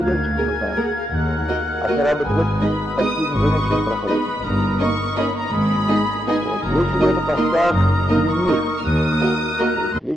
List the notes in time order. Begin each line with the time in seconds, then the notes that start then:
0.00 D2 A#4 F5 G#6
0.37 A#3 G#4 A#4 G#5
0.76 A#3 G#4 A#4 F#5
0.96 F5
1.13 D#2 F#5 F#6
1.48 A#3 F#4 A#4 D#5
1.88 A#3 F#4 A#4 D#5
2.24 G#1 G#2 B4 G#5 D#6
2.61 G#3 B3 D#4 B4 D#5 B5
2.98 G#3 B3 D#4 B4 D#5 D#6
3.34 G#1 G#2 C#6
3.70 G#3 B3 D#4 B4 D#5
3.90 B5
4.08 G#3 B3 D#4 B4 D#5 B5
4.44 G1 G2 A#4 A#5 D#6
4.79 A#3 C#4 D#4 A#4 D#5 C#6
5.16 A#3 C#4 D#4 A#4 D#5 B5
5.36 A#5
5.52 G#1 G#2 G#4 B5
5.88 G#3 B3 D#4 G#4 D#5
6.27 G#3 B3 D#4 G#4 D#5 G#5
6.62 F#1 F#2 A#4 A#5 D#6
6.99 A#3 D#4 A#4 D#5
7.36 A#3 D#4 A#4 D#5 C6
7.72 F#1 F#2 A#5
8.09 A#3 D#4 A#4 D#5
8.29 C#6
8.47 A#3 D#4 A#4 D#5
8.78 F6
8.84 D#2 A#4 D#6 F#6
9.19 A#3 F#4 A#4 D#5
9.58 A#3 F#4 A#4 D#5 A#5
9.95 D#2 A4 C6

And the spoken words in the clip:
легче, как мы знаем. А сарабы лет почти незамеченно проходят. Вот. Речь идет о постах дневных. Здесь. Речь